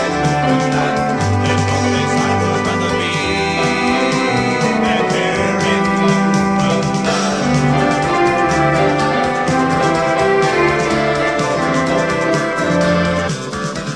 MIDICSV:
0, 0, Header, 1, 11, 480
1, 0, Start_track
1, 0, Tempo, 350467
1, 104, Time_signature, 3, 2, 24, 8
1, 5390, Tempo, 345622
1, 14990, Tempo, 353357
1, 18292, End_track
2, 0, Start_track
2, 0, Title_t, "Flute"
2, 0, Program_c, 0, 73
2, 104, Note_on_c, 0, 78, 49
2, 1551, Note_on_c, 0, 79, 55
2, 1572, Note_off_c, 0, 78, 0
2, 4413, Note_off_c, 0, 79, 0
2, 4421, Note_on_c, 0, 79, 55
2, 5853, Note_on_c, 0, 78, 56
2, 5874, Note_off_c, 0, 79, 0
2, 7303, Note_on_c, 0, 79, 63
2, 7324, Note_off_c, 0, 78, 0
2, 9824, Note_off_c, 0, 79, 0
2, 10180, Note_on_c, 0, 79, 69
2, 13001, Note_off_c, 0, 79, 0
2, 13062, Note_on_c, 0, 79, 64
2, 14510, Note_on_c, 0, 77, 65
2, 14530, Note_off_c, 0, 79, 0
2, 15936, Note_off_c, 0, 77, 0
2, 15944, Note_on_c, 0, 76, 64
2, 17382, Note_on_c, 0, 74, 58
2, 17402, Note_off_c, 0, 76, 0
2, 18292, Note_off_c, 0, 74, 0
2, 18292, End_track
3, 0, Start_track
3, 0, Title_t, "Violin section"
3, 0, Program_c, 1, 48
3, 587, Note_on_c, 1, 74, 46
3, 697, Note_off_c, 1, 74, 0
3, 1072, Note_on_c, 1, 74, 42
3, 1181, Note_off_c, 1, 74, 0
3, 2013, Note_on_c, 1, 74, 47
3, 2123, Note_off_c, 1, 74, 0
3, 2521, Note_on_c, 1, 74, 47
3, 2631, Note_off_c, 1, 74, 0
3, 3464, Note_on_c, 1, 74, 45
3, 3574, Note_off_c, 1, 74, 0
3, 3955, Note_on_c, 1, 74, 47
3, 4065, Note_off_c, 1, 74, 0
3, 4893, Note_on_c, 1, 76, 52
3, 5002, Note_off_c, 1, 76, 0
3, 5394, Note_on_c, 1, 76, 52
3, 5505, Note_off_c, 1, 76, 0
3, 6337, Note_on_c, 1, 75, 48
3, 6448, Note_off_c, 1, 75, 0
3, 6838, Note_on_c, 1, 75, 54
3, 6949, Note_off_c, 1, 75, 0
3, 7798, Note_on_c, 1, 76, 59
3, 7909, Note_off_c, 1, 76, 0
3, 8284, Note_on_c, 1, 76, 52
3, 8395, Note_off_c, 1, 76, 0
3, 9227, Note_on_c, 1, 76, 55
3, 9338, Note_off_c, 1, 76, 0
3, 9721, Note_on_c, 1, 76, 57
3, 9832, Note_off_c, 1, 76, 0
3, 10653, Note_on_c, 1, 77, 57
3, 10764, Note_off_c, 1, 77, 0
3, 11157, Note_on_c, 1, 77, 57
3, 11268, Note_off_c, 1, 77, 0
3, 12097, Note_on_c, 1, 77, 59
3, 12208, Note_off_c, 1, 77, 0
3, 12588, Note_on_c, 1, 77, 57
3, 12700, Note_off_c, 1, 77, 0
3, 13536, Note_on_c, 1, 76, 51
3, 13647, Note_off_c, 1, 76, 0
3, 14042, Note_on_c, 1, 76, 55
3, 14153, Note_off_c, 1, 76, 0
3, 14977, Note_on_c, 1, 77, 52
3, 15086, Note_off_c, 1, 77, 0
3, 15467, Note_on_c, 1, 77, 49
3, 15576, Note_off_c, 1, 77, 0
3, 16410, Note_on_c, 1, 76, 53
3, 16519, Note_off_c, 1, 76, 0
3, 16925, Note_on_c, 1, 76, 50
3, 17033, Note_off_c, 1, 76, 0
3, 17860, Note_on_c, 1, 74, 47
3, 17969, Note_off_c, 1, 74, 0
3, 18292, End_track
4, 0, Start_track
4, 0, Title_t, "Oboe"
4, 0, Program_c, 2, 68
4, 111, Note_on_c, 2, 72, 51
4, 1551, Note_on_c, 2, 71, 58
4, 1571, Note_off_c, 2, 72, 0
4, 4421, Note_off_c, 2, 71, 0
4, 4430, Note_on_c, 2, 71, 61
4, 7253, Note_off_c, 2, 71, 0
4, 7315, Note_on_c, 2, 71, 68
4, 9779, Note_off_c, 2, 71, 0
4, 10195, Note_on_c, 2, 74, 70
4, 13008, Note_off_c, 2, 74, 0
4, 13067, Note_on_c, 2, 72, 67
4, 14511, Note_on_c, 2, 74, 64
4, 14531, Note_off_c, 2, 72, 0
4, 15953, Note_on_c, 2, 72, 64
4, 15973, Note_off_c, 2, 74, 0
4, 18292, Note_off_c, 2, 72, 0
4, 18292, End_track
5, 0, Start_track
5, 0, Title_t, "Violin section"
5, 0, Program_c, 3, 48
5, 585, Note_on_c, 3, 72, 44
5, 694, Note_off_c, 3, 72, 0
5, 1087, Note_on_c, 3, 72, 42
5, 1196, Note_off_c, 3, 72, 0
5, 2030, Note_on_c, 3, 71, 46
5, 2140, Note_off_c, 3, 71, 0
5, 2523, Note_on_c, 3, 71, 44
5, 2633, Note_off_c, 3, 71, 0
5, 3473, Note_on_c, 3, 71, 47
5, 3583, Note_off_c, 3, 71, 0
5, 3966, Note_on_c, 3, 71, 46
5, 4075, Note_off_c, 3, 71, 0
5, 4900, Note_on_c, 3, 71, 51
5, 5010, Note_off_c, 3, 71, 0
5, 5396, Note_on_c, 3, 71, 49
5, 5507, Note_off_c, 3, 71, 0
5, 6347, Note_on_c, 3, 71, 55
5, 6458, Note_off_c, 3, 71, 0
5, 6837, Note_on_c, 3, 71, 52
5, 6948, Note_off_c, 3, 71, 0
5, 7778, Note_on_c, 3, 71, 53
5, 7889, Note_off_c, 3, 71, 0
5, 8273, Note_on_c, 3, 71, 58
5, 8384, Note_off_c, 3, 71, 0
5, 9221, Note_on_c, 3, 71, 59
5, 9332, Note_off_c, 3, 71, 0
5, 9720, Note_on_c, 3, 71, 58
5, 9831, Note_off_c, 3, 71, 0
5, 10656, Note_on_c, 3, 74, 51
5, 10767, Note_off_c, 3, 74, 0
5, 11147, Note_on_c, 3, 74, 56
5, 11258, Note_off_c, 3, 74, 0
5, 12098, Note_on_c, 3, 74, 60
5, 12209, Note_off_c, 3, 74, 0
5, 12595, Note_on_c, 3, 74, 57
5, 12707, Note_off_c, 3, 74, 0
5, 13547, Note_on_c, 3, 72, 56
5, 13658, Note_off_c, 3, 72, 0
5, 14037, Note_on_c, 3, 72, 56
5, 14148, Note_off_c, 3, 72, 0
5, 14994, Note_on_c, 3, 74, 52
5, 15102, Note_off_c, 3, 74, 0
5, 15475, Note_on_c, 3, 74, 52
5, 15584, Note_off_c, 3, 74, 0
5, 16415, Note_on_c, 3, 72, 51
5, 16524, Note_off_c, 3, 72, 0
5, 16924, Note_on_c, 3, 72, 46
5, 17033, Note_off_c, 3, 72, 0
5, 17860, Note_on_c, 3, 72, 46
5, 17969, Note_off_c, 3, 72, 0
5, 18292, End_track
6, 0, Start_track
6, 0, Title_t, "Clarinet"
6, 0, Program_c, 4, 71
6, 106, Note_on_c, 4, 69, 53
6, 1554, Note_on_c, 4, 67, 53
6, 1574, Note_off_c, 4, 69, 0
6, 4418, Note_off_c, 4, 67, 0
6, 4426, Note_on_c, 4, 67, 57
6, 5855, Note_on_c, 4, 69, 58
6, 5876, Note_off_c, 4, 67, 0
6, 7304, Note_on_c, 4, 67, 65
6, 7325, Note_off_c, 4, 69, 0
6, 9824, Note_off_c, 4, 67, 0
6, 10187, Note_on_c, 4, 67, 67
6, 13004, Note_off_c, 4, 67, 0
6, 13061, Note_on_c, 4, 67, 63
6, 14517, Note_on_c, 4, 69, 64
6, 14538, Note_off_c, 4, 67, 0
6, 15937, Note_off_c, 4, 69, 0
6, 15946, Note_on_c, 4, 67, 63
6, 17380, Note_on_c, 4, 69, 57
6, 17401, Note_off_c, 4, 67, 0
6, 18292, Note_off_c, 4, 69, 0
6, 18292, End_track
7, 0, Start_track
7, 0, Title_t, "Viola section"
7, 0, Program_c, 5, 48
7, 595, Note_on_c, 5, 66, 41
7, 704, Note_off_c, 5, 66, 0
7, 1083, Note_on_c, 5, 66, 44
7, 1193, Note_off_c, 5, 66, 0
7, 2033, Note_on_c, 5, 67, 46
7, 2143, Note_off_c, 5, 67, 0
7, 2528, Note_on_c, 5, 67, 46
7, 2638, Note_off_c, 5, 67, 0
7, 3475, Note_on_c, 5, 67, 46
7, 3585, Note_off_c, 5, 67, 0
7, 3971, Note_on_c, 5, 67, 44
7, 4080, Note_off_c, 5, 67, 0
7, 4898, Note_on_c, 5, 67, 48
7, 5007, Note_off_c, 5, 67, 0
7, 5395, Note_on_c, 5, 67, 46
7, 5506, Note_off_c, 5, 67, 0
7, 6347, Note_on_c, 5, 69, 50
7, 6458, Note_off_c, 5, 69, 0
7, 6842, Note_on_c, 5, 69, 49
7, 6953, Note_off_c, 5, 69, 0
7, 7794, Note_on_c, 5, 67, 52
7, 7905, Note_off_c, 5, 67, 0
7, 8291, Note_on_c, 5, 67, 50
7, 8402, Note_off_c, 5, 67, 0
7, 9233, Note_on_c, 5, 67, 53
7, 9344, Note_off_c, 5, 67, 0
7, 9736, Note_on_c, 5, 67, 52
7, 9847, Note_off_c, 5, 67, 0
7, 10657, Note_on_c, 5, 67, 53
7, 10768, Note_off_c, 5, 67, 0
7, 11159, Note_on_c, 5, 67, 54
7, 11271, Note_off_c, 5, 67, 0
7, 12098, Note_on_c, 5, 67, 58
7, 12209, Note_off_c, 5, 67, 0
7, 12589, Note_on_c, 5, 67, 52
7, 12700, Note_off_c, 5, 67, 0
7, 13551, Note_on_c, 5, 67, 58
7, 13662, Note_off_c, 5, 67, 0
7, 14055, Note_on_c, 5, 67, 53
7, 14166, Note_off_c, 5, 67, 0
7, 14993, Note_on_c, 5, 69, 56
7, 15102, Note_off_c, 5, 69, 0
7, 15478, Note_on_c, 5, 69, 51
7, 15587, Note_off_c, 5, 69, 0
7, 16426, Note_on_c, 5, 67, 49
7, 16535, Note_off_c, 5, 67, 0
7, 16923, Note_on_c, 5, 67, 48
7, 17032, Note_off_c, 5, 67, 0
7, 17860, Note_on_c, 5, 69, 47
7, 17969, Note_off_c, 5, 69, 0
7, 18292, End_track
8, 0, Start_track
8, 0, Title_t, "Cello section"
8, 0, Program_c, 6, 48
8, 113, Note_on_c, 6, 62, 76
8, 579, Note_on_c, 6, 60, 68
8, 586, Note_off_c, 6, 62, 0
8, 1077, Note_off_c, 6, 60, 0
8, 1083, Note_on_c, 6, 57, 63
8, 1542, Note_off_c, 6, 57, 0
8, 1548, Note_on_c, 6, 59, 69
8, 4197, Note_off_c, 6, 59, 0
8, 4422, Note_on_c, 6, 55, 77
8, 4862, Note_off_c, 6, 55, 0
8, 4898, Note_on_c, 6, 59, 85
8, 5389, Note_on_c, 6, 60, 83
8, 5391, Note_off_c, 6, 59, 0
8, 5860, Note_off_c, 6, 60, 0
8, 5860, Note_on_c, 6, 59, 89
8, 6338, Note_off_c, 6, 59, 0
8, 6338, Note_on_c, 6, 57, 87
8, 6837, Note_off_c, 6, 57, 0
8, 6842, Note_on_c, 6, 54, 76
8, 7309, Note_off_c, 6, 54, 0
8, 7310, Note_on_c, 6, 55, 83
8, 9912, Note_off_c, 6, 55, 0
8, 10185, Note_on_c, 6, 59, 88
8, 10625, Note_off_c, 6, 59, 0
8, 10656, Note_on_c, 6, 62, 96
8, 11152, Note_on_c, 6, 65, 92
8, 11153, Note_off_c, 6, 62, 0
8, 11621, Note_off_c, 6, 65, 0
8, 11621, Note_on_c, 6, 64, 94
8, 12085, Note_off_c, 6, 64, 0
8, 12094, Note_on_c, 6, 62, 94
8, 12593, Note_off_c, 6, 62, 0
8, 12594, Note_on_c, 6, 59, 84
8, 13062, Note_off_c, 6, 59, 0
8, 13069, Note_on_c, 6, 60, 84
8, 13547, Note_off_c, 6, 60, 0
8, 13547, Note_on_c, 6, 64, 91
8, 14048, Note_off_c, 6, 64, 0
8, 14051, Note_on_c, 6, 67, 92
8, 14520, Note_off_c, 6, 67, 0
8, 14523, Note_on_c, 6, 65, 93
8, 14986, Note_off_c, 6, 65, 0
8, 14995, Note_on_c, 6, 64, 86
8, 15472, Note_off_c, 6, 64, 0
8, 15483, Note_on_c, 6, 62, 80
8, 15943, Note_on_c, 6, 60, 85
8, 15947, Note_off_c, 6, 62, 0
8, 16419, Note_off_c, 6, 60, 0
8, 16420, Note_on_c, 6, 62, 87
8, 16905, Note_off_c, 6, 62, 0
8, 16914, Note_on_c, 6, 64, 75
8, 17373, Note_off_c, 6, 64, 0
8, 17380, Note_on_c, 6, 62, 83
8, 18105, Note_off_c, 6, 62, 0
8, 18107, Note_on_c, 6, 60, 74
8, 18292, Note_off_c, 6, 60, 0
8, 18292, End_track
9, 0, Start_track
9, 0, Title_t, "French horn section"
9, 0, Program_c, 7, 60
9, 101, Note_on_c, 7, 62, 59
9, 571, Note_off_c, 7, 62, 0
9, 592, Note_on_c, 7, 60, 61
9, 1075, Note_off_c, 7, 60, 0
9, 1089, Note_on_c, 7, 57, 54
9, 1545, Note_off_c, 7, 57, 0
9, 1547, Note_on_c, 7, 59, 69
9, 4144, Note_off_c, 7, 59, 0
9, 4438, Note_on_c, 7, 55, 62
9, 4870, Note_off_c, 7, 55, 0
9, 4889, Note_on_c, 7, 59, 73
9, 5377, Note_off_c, 7, 59, 0
9, 5386, Note_on_c, 7, 60, 77
9, 5848, Note_on_c, 7, 59, 77
9, 5859, Note_off_c, 7, 60, 0
9, 6322, Note_off_c, 7, 59, 0
9, 6331, Note_on_c, 7, 57, 80
9, 6833, Note_on_c, 7, 54, 74
9, 6834, Note_off_c, 7, 57, 0
9, 7305, Note_off_c, 7, 54, 0
9, 7310, Note_on_c, 7, 55, 79
9, 9965, Note_off_c, 7, 55, 0
9, 10183, Note_on_c, 7, 59, 79
9, 10624, Note_off_c, 7, 59, 0
9, 10658, Note_on_c, 7, 62, 75
9, 11149, Note_on_c, 7, 65, 81
9, 11155, Note_off_c, 7, 62, 0
9, 11613, Note_on_c, 7, 64, 87
9, 11619, Note_off_c, 7, 65, 0
9, 12090, Note_off_c, 7, 64, 0
9, 12100, Note_on_c, 7, 62, 74
9, 12585, Note_on_c, 7, 59, 72
9, 12596, Note_off_c, 7, 62, 0
9, 13058, Note_off_c, 7, 59, 0
9, 13063, Note_on_c, 7, 60, 77
9, 13535, Note_off_c, 7, 60, 0
9, 13542, Note_on_c, 7, 64, 77
9, 14046, Note_off_c, 7, 64, 0
9, 14057, Note_on_c, 7, 67, 83
9, 14514, Note_off_c, 7, 67, 0
9, 14531, Note_on_c, 7, 65, 82
9, 14998, Note_on_c, 7, 64, 73
9, 14999, Note_off_c, 7, 65, 0
9, 15467, Note_on_c, 7, 62, 72
9, 15473, Note_off_c, 7, 64, 0
9, 15930, Note_off_c, 7, 62, 0
9, 15931, Note_on_c, 7, 60, 78
9, 16413, Note_off_c, 7, 60, 0
9, 16413, Note_on_c, 7, 62, 76
9, 16903, Note_on_c, 7, 64, 69
9, 16911, Note_off_c, 7, 62, 0
9, 17358, Note_on_c, 7, 62, 74
9, 17367, Note_off_c, 7, 64, 0
9, 17885, Note_off_c, 7, 62, 0
9, 18106, Note_on_c, 7, 60, 63
9, 18292, Note_off_c, 7, 60, 0
9, 18292, End_track
10, 0, Start_track
10, 0, Title_t, "Bassoon"
10, 0, Program_c, 8, 70
10, 0, Note_on_c, 8, 50, 52
10, 1494, Note_off_c, 8, 50, 0
10, 1550, Note_on_c, 8, 50, 51
10, 4371, Note_off_c, 8, 50, 0
10, 4417, Note_on_c, 8, 52, 57
10, 5858, Note_on_c, 8, 51, 57
10, 5879, Note_off_c, 8, 52, 0
10, 7294, Note_off_c, 8, 51, 0
10, 7303, Note_on_c, 8, 52, 62
10, 9773, Note_off_c, 8, 52, 0
10, 10185, Note_on_c, 8, 53, 71
10, 13003, Note_off_c, 8, 53, 0
10, 13061, Note_on_c, 8, 52, 67
10, 14516, Note_on_c, 8, 50, 62
10, 14537, Note_off_c, 8, 52, 0
10, 15937, Note_off_c, 8, 50, 0
10, 15945, Note_on_c, 8, 52, 62
10, 17375, Note_on_c, 8, 53, 55
10, 17395, Note_off_c, 8, 52, 0
10, 18292, Note_off_c, 8, 53, 0
10, 18292, End_track
11, 0, Start_track
11, 0, Title_t, "Double bass section"
11, 0, Program_c, 10, 48
11, 104, Note_on_c, 10, 38, 59
11, 499, Note_off_c, 10, 38, 0
11, 1553, Note_on_c, 10, 43, 62
11, 1947, Note_off_c, 10, 43, 0
11, 2993, Note_on_c, 10, 43, 63
11, 3387, Note_off_c, 10, 43, 0
11, 4421, Note_on_c, 10, 40, 67
11, 4812, Note_off_c, 10, 40, 0
11, 5856, Note_on_c, 10, 35, 70
11, 6252, Note_off_c, 10, 35, 0
11, 7314, Note_on_c, 10, 40, 78
11, 7705, Note_off_c, 10, 40, 0
11, 8753, Note_on_c, 10, 40, 75
11, 9145, Note_off_c, 10, 40, 0
11, 10186, Note_on_c, 10, 38, 70
11, 10576, Note_off_c, 10, 38, 0
11, 11621, Note_on_c, 10, 38, 74
11, 12012, Note_off_c, 10, 38, 0
11, 13057, Note_on_c, 10, 40, 75
11, 13457, Note_off_c, 10, 40, 0
11, 14513, Note_on_c, 10, 38, 72
11, 14907, Note_off_c, 10, 38, 0
11, 15942, Note_on_c, 10, 40, 68
11, 16336, Note_off_c, 10, 40, 0
11, 17379, Note_on_c, 10, 41, 65
11, 17771, Note_off_c, 10, 41, 0
11, 18292, End_track
0, 0, End_of_file